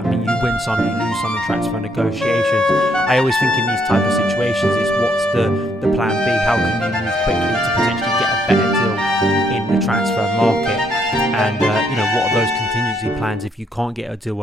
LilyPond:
<<
  \new Staff \with { instrumentName = "Bandoneon" } { \time 4/4 \key g \minor \tempo 4 = 125 r8 f''4. bes''16 c'''16 d'''16 bes''8 r8. | r8 cis''4. fis''16 a''16 bes''16 a''8. fis''8 | d''2. r4 | r8 g''4. f''16 a''16 g''4 f''8 |
bes''8 g''4 f''8 a''8 bes''4 r8 | r8 f''4. g''16 bes''16 a''8 bes''8 g''8 | c'''16 bes''8 a''2 r4 r16 | }
  \new Staff \with { instrumentName = "Violin section" } { \time 4/4 \key g \minor r1 | r1 | r1 | r8 ees''4. c''16 f''16 ees''4 d''8 |
f''8 d''4 d''8 d''8 g''4 r8 | r8 bes'4. ees''16 g''16 f''8 g''8 ees''8 | a''16 g''8 fis''2 r4 r16 | }
  \new Staff \with { instrumentName = "Nylon-string guitar" } { \time 4/4 \key g \minor <f, c f a c' f'>8 r4 <bes, f bes d' f'>8 r4 <bes, f bes d' f'>8 r8 | <a, e a cis' e'>8 r4 <d a c' fis'>8 r4 <d a c' fis'>8 r8 | <g, d g bes d' g'>8 r4 <g, d g bes d' g'>8 r4 <g, d g bes d' g'>8 r8 | <ees g bes ees' g'>8 r4 <f, c ees a c' f'>8 r4 <f, c ees a c' f'>8 r8 |
<bes, d bes c' f'>8 r4 <g, d g bes d' g'>8 r4 <g, d g bes d' g'>8 r8 | <ees g bes ees' g'>8 r4 <c ees bes c' g'>8 r4 <c ees bes c' g'>8 r8 | <d a d' fis'>8 r4 <d a d' fis'>8 r4 <d a d' fis'>8 r8 | }
>>